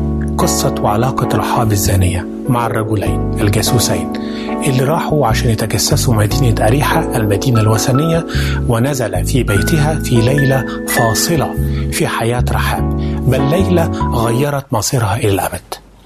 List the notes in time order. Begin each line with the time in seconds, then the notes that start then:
Already playing: D2 A3 C#4 E4 F#4
0.41 A3 C#4 E4 F#4
1.24 A3 C#4 E4 F#4
1.65 muted fingered electric bass stroke
1.85 F#2
2.45 F#4 B4
2.65 G#4 C#5
2.85 E4 A4
3.05 G1 A3 B3 D4 F#4
3.66 A3 B3 D4 F#4
4.48 A3 A#3 D4 F#4
4.54 B3
5.10 muted fingered electric bass stroke
5.30 B1
5.91 G1
6.30 A1 B3 C#4 E4 F#4
6.91 B3 C#4 E4 A4
7.55 E6
7.71 B3 C#4 E4 F#4
7.95 E6
8.14 muted fingered electric bass stroke
8.34 C#2
9.15 G#1
9.48 F6
9.53 A1 A3 B3 E4 G#4 F#6
10.15 A3 B3 E4 B4
10.38 A6
10.90 B6
10.95 A3 B3 E4 G#4 A6
11.37 muted fingered electric bass stroke
11.57 C#2
12.39 C#2
12.76 D2 A3 C#4 E4 F#4
13.38 A3 C#4 E4 F#4
13.60 F#2
14.00 D2 B5
14.20 A3 C#4 E4 A4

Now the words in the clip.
قصة وعلاقة رحاب الزانية مع الرجلين الجاسوسين اللي راحوا عشان يتجسسوا مدينة أريحة المدينة الوثنية ونزل في بيتها في ليلة فاصلة في حياة رحاب. بل ليلة غيرت مصيرها إلى الأبد.